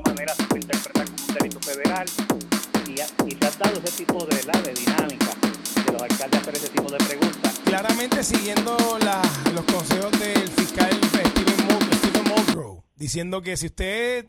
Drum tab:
HH |xxoxxxoxxxoxxxox|xxoxxxoxxxoxxxox|xxoxxxoxxxoxxxox|xxoxxxoxxxoxxxox|
SD |o--o--o-o--o----|o--o--o-o-----o-|o-----o-o--o--o-|o--o--o-o-----o-|
BD |o---o---o---o---|o---o---o---o---|o---o---o---o---|o---o---o---o---|

HH |xxoxxxoxxxoxxxox|xxoxxxoxxxoxxxox|xxoxxxoxxxoxxxox|
SD |o-o-o-o-o-o-o-o-|o-o-o-o-o-o-o-o-|oooooooooooooooo|
BD |o---o---o---o---|o---o---o---o---|o---o---o---o---|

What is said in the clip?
manera se puede interpretar como un delito federal y, y se han dado ese tipo de, ¿verdad? de dinámica de los alcaldes hacer ese tipo de preguntas. Claramente siguiendo la- los consejos del fiscal Stephen, Muld- Stephen Muldrow, diciendo que si usted